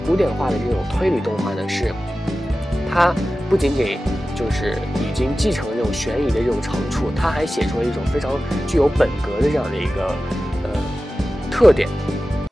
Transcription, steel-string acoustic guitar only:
X:1
M:4/4
L:1/16
Q:1/4=135
K:D
V:1 name="Steel-string acoustic guitar"
[G,,D,G,B,DG]2 [G,B,D] [G,B,DG] [G,,D,G,B,DG]2 [G,B,DG]3 [G,B,DG] [G,B,DG]2 [G,,D,G,B,DG] [G,B,DG]2 [G,B,DG] | [A,,E,A,CE]3 [A,CE] [A,,E,A,CE]2 [E,A,CE] [A,CE] [D,A,=CF] [A,CF] [D,A,CF]2 [D,A,CF] [A,CF]2 [A,CF] | [K:G] [G,B,DA] [B,DA]2 [B,DA] [G,B,DA]2 [G,B,DA]4 [G,B,DA] [B,DA] [G,B,DA]2 [G,B,DA] [B,DA] | [G,B,DA] [B,DA]2 [B,DA] [G,B,DA]2 [G,B,DA]4 [G,B,DA] [B,DA] [G,B,DA]2 [G,B,DA] [B,DA] |
[=F,G,C=FA]3 [CFA] [F,G,CFA]2 [G,CFA]4 [G,CFA] [CFA] [F,G,CFA]2 [G,CFA] [CFA] | [=F,G,C=FA] [CFA]2 [CFA] [F,G,CFA]2 [G,CFA]4 [G,CFA] [CFA] [F,G,CFA]2 [G,CFA] [CFA] | [G,B,DA]3 [B,DA] [G,B,DA]2 [G,B,DA]4 [G,B,DA] [B,DA] [G,B,DA]2 [G,B,DA] [B,A] |]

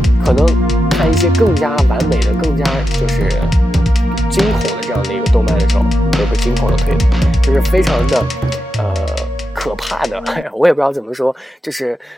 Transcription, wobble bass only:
X:1
M:4/4
L:1/8
Q:"Swing 16ths" 1/4=138
K:Bbm
V:1 name="Wobble bass" clef=bass
B,,,3 A,,,2 F,,2 z | B,,,3 A,,,2 F,,,3 | B,,,3 A,,,2 z3 | B,,,3 A,,,2 F,,,3 |
B,,,3 A,,,2 z3 | z8 |]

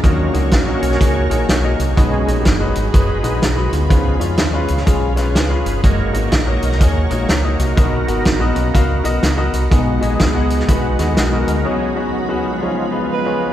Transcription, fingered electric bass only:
X:1
M:4/4
L:1/8
Q:"Swing" 1/4=124
K:Blyd
V:1 name="Fingered electric bass" clef=bass
D,, C,, A,,, B,,, C,, A,,, B,,, ^B,,, | B,,, A,,, F,,, G,,, F,,, A,,, B,,, =D,, | C,, E,, D,, C,, B,,,2 C,, =G,,, | F,,, G,,, A,,, B,,, D,, A,,, C,, ^B,,, |
B,,, G,,, A,,, B,,, C,, B,,, C,, ^B,,, | B,,, A,,, C,,2 B,,, D,, B,,, =D,, | z8 |]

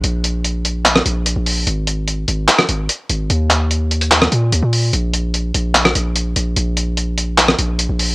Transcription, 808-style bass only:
X:1
M:4/4
L:1/16
Q:1/4=147
K:Ebmix
V:1 name="808-style bass" clef=bass
B,,,8- B,,,2 B,,,3 B,,,3 | A,,,6 A,,,2 z2 A,,,2 z2 A,,,2 | E,,8- E,,2 B,,2 E,, B,,3 | B,,,6 B,,,4 B,,,4 B,,,2 |
B,,,8- B,,,2 B,,,3 B,,,3 |]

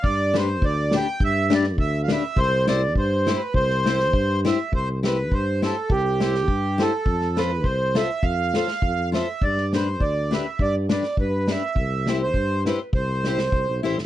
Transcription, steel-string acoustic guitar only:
X:1
M:2/4
L:1/8
Q:"Swing" 1/4=102
K:C
V:1 name="Steel-string acoustic guitar"
z [DGB] z [DGB] | z [DGB] z [DGB] | z [EGc] z [EGc] | z [EGc] z [EGc] |
z [EGc] z [EGc] | z [EGc] z [EGc] | z [FAc] z [FAc] | z [FAc] z [FAc] |
z [DGB] z [DGB] | z [DGB] z [DGB] | z [EGc] z [EGc] | z [EGc] z [EGc] |]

